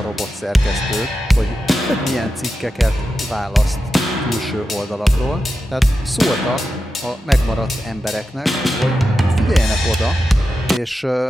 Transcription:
0.18 closed hi-hat medium
0.55 kick medium
0.55 crash medium
0.93 closed hi-hat soft
1.30 kick medium
1.30 closed hi-hat medium
1.68 snare loud
1.68 closed hi-hat medium
2.07 closed hi-hat soft
2.45 closed hi-hat medium
2.81 kick medium
2.81 closed hi-hat medium
3.19 closed hi-hat medium
3.56 kick medium
3.56 closed hi-hat medium
3.94 snare loud
3.94 closed hi-hat medium
4.32 closed hi-hat medium
4.70 closed hi-hat medium
5.07 kick medium
5.07 closed hi-hat medium
5.45 closed hi-hat medium
5.82 kick medium
5.82 closed hi-hat medium
6.20 snare medium
6.20 closed hi-hat medium
6.58 closed hi-hat soft
6.95 closed hi-hat medium
7.32 kick medium
7.32 closed hi-hat medium
7.70 closed hi-hat soft
8.07 closed hi-hat soft
8.46 snare soft
8.65 snare soft
8.82 high tom medium
9.01 mid tom medium
9.19 mid tom medium
9.38 floor tom medium
9.56 kick loud
9.56 crash loud
9.94 ride medium
10.31 kick medium
10.31 ride medium
10.69 snare loud
10.69 ride loud

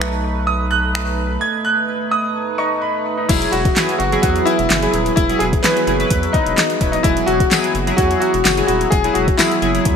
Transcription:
0.00 1.38 B1 medium
0.00 3.25 A3 medium
0.00 3.25 D#4 medium
0.00 3.26 B4 medium
0.00 0.50 C#6 medium
0.00 finger snap loud
0.47 0.69 D#6 medium
0.71 1.44 F#6 loud
0.95 finger snap loud
1.41 1.66 G#6 loud
1.65 2.09 F#6 loud
2.11 2.60 D#6 loud
2.58 3.16 D#4 medium
2.58 2.80 C#6 medium
2.82 3.15 B5 medium
3.17 3.28 D#4 medium
3.29 3.47 E1 loud
3.29 9.95 E3 medium
3.29 3.60 F#3 medium
3.29 9.95 B3 medium
3.29 3.53 E4 medium
3.29 3.60 E4 medium
3.29 9.95 F#4 medium
3.29 9.95 G#4 medium
3.29 3.60 G#4 medium
3.29 7.01 B4 medium
3.29 kick loud
3.29 closed hi-hat loud
3.29 crash loud
3.42 closed hi-hat medium
3.52 3.70 E1 loud
3.52 3.97 F#4 loud
3.52 closed hi-hat medium
3.65 kick loud
3.65 closed hi-hat medium
3.76 3.99 F#3 medium
3.76 3.99 E4 medium
3.76 3.99 G#4 medium
3.76 snare medium
3.76 clap loud
3.76 closed hi-hat medium
3.89 closed hi-hat soft
3.99 4.17 F#1 medium
3.99 4.21 F#4 loud
3.99 closed hi-hat medium
4.12 4.58 F#3 medium
4.12 4.58 E4 medium
4.12 4.58 G#4 loud
4.12 closed hi-hat medium
4.22 4.40 E2 loud
4.22 4.47 F#4 loud
4.22 kick loud
4.22 closed hi-hat loud
4.36 closed hi-hat soft
4.45 5.14 E4 loud
4.45 closed hi-hat medium
4.59 4.67 E1 medium
4.59 closed hi-hat soft
4.70 4.87 F#1 medium
4.70 snare medium
4.70 clap loud
4.70 closed hi-hat loud
4.82 5.12 F#3 medium
4.82 5.12 E4 medium
4.82 5.13 G#4 medium
4.82 closed hi-hat medium
4.94 5.11 D#1 loud
4.94 closed hi-hat medium
5.06 closed hi-hat medium
5.16 5.34 E1 loud
5.16 5.38 E4 loud
5.16 kick loud
5.16 closed hi-hat medium
5.29 5.52 F#3 medium
5.29 5.52 E4 medium
5.29 5.52 G#4 medium
5.29 closed hi-hat medium
5.39 5.58 E1 loud
5.39 5.45 G#4 loud
5.39 closed hi-hat medium
5.53 kick loud
5.53 closed hi-hat medium
5.63 5.79 F#3 medium
5.63 5.79 E4 medium
5.63 5.80 G#4 medium
5.63 6.36 B4 loud
5.63 snare medium
5.63 clap loud
5.63 closed hi-hat medium
5.77 closed hi-hat soft
5.87 6.04 F#1 medium
5.87 5.95 F#3 medium
5.87 5.95 E4 medium
5.87 5.95 G#4 medium
5.87 closed hi-hat medium
5.99 6.52 F#3 medium
5.99 6.53 E4 medium
5.99 6.53 B4 medium
5.99 closed hi-hat medium
6.10 6.28 E2 loud
6.10 kick loud
6.10 closed hi-hat loud
6.23 closed hi-hat soft
6.33 6.91 D#4 medium
6.33 kick loud
6.33 closed hi-hat medium
6.46 6.55 E1 medium
6.46 closed hi-hat medium
6.58 snare medium
6.58 clap loud
6.58 closed hi-hat loud
6.70 closed hi-hat medium
6.81 6.98 D#1 medium
6.81 6.97 F#3 medium
6.81 6.97 E4 medium
6.81 6.97 B4 medium
6.81 kick medium
6.81 closed hi-hat medium
6.92 7.03 D#4 medium
6.92 closed hi-hat medium
7.03 7.22 E1 loud
7.03 7.35 F#3 medium
7.03 7.26 E4 loud
7.03 7.35 E4 medium
7.03 7.35 G#4 medium
7.03 9.95 C#5 medium
7.03 kick loud
7.03 closed hi-hat medium
7.17 closed hi-hat medium
7.26 7.45 E1 loud
7.26 7.93 F#4 loud
7.26 closed hi-hat medium
7.40 kick loud
7.40 closed hi-hat medium
7.51 7.74 F#3 medium
7.51 7.74 E4 medium
7.51 7.74 G#4 medium
7.51 snare medium
7.51 clap loud
7.51 closed hi-hat medium
7.51 tambourine medium
7.64 closed hi-hat medium
7.75 7.92 F#1 loud
7.75 closed hi-hat medium
7.87 8.33 F#3 medium
7.87 8.33 E4 medium
7.87 8.33 G#4 loud
7.87 closed hi-hat medium
7.97 8.15 E2 loud
7.97 8.19 F#4 loud
7.97 kick loud
7.97 closed hi-hat loud
8.11 closed hi-hat soft
8.20 8.64 F#4 loud
8.20 closed hi-hat medium
8.34 8.42 E1 medium
8.34 closed hi-hat medium
8.45 8.62 F#1 medium
8.45 snare medium
8.45 clap loud
8.45 closed hi-hat loud
8.45 tambourine medium
8.57 8.87 F#3 medium
8.57 8.87 E4 medium
8.57 8.88 G#4 medium
8.57 closed hi-hat medium
8.67 8.86 D#1 medium
8.67 8.92 F#4 medium
8.67 closed hi-hat medium
8.81 closed hi-hat medium
8.90 9.09 E1 loud
8.90 9.15 G#4 loud
8.90 kick loud
8.90 closed hi-hat loud
9.04 9.27 F#3 medium
9.04 9.27 E4 medium
9.04 9.27 G#4 medium
9.04 closed hi-hat medium
9.14 9.33 E1 loud
9.14 9.39 F#4 medium
9.14 closed hi-hat medium
9.28 kick loud
9.28 closed hi-hat medium
9.38 9.54 F#3 medium
9.38 9.95 E4 medium
9.38 9.54 E4 medium
9.38 9.54 G#4 medium
9.38 snare medium
9.38 clap loud
9.38 closed hi-hat medium
9.38 tambourine medium
9.51 closed hi-hat medium
9.62 9.79 F#1 loud
9.62 9.70 F#3 medium
9.62 9.70 E4 medium
9.62 9.70 G#4 loud
9.62 closed hi-hat medium
9.74 9.95 F#3 medium
9.74 9.95 E4 medium
9.74 9.95 G#4 medium
9.74 closed hi-hat medium
9.85 9.95 E2 loud
9.85 kick loud
9.85 closed hi-hat loud

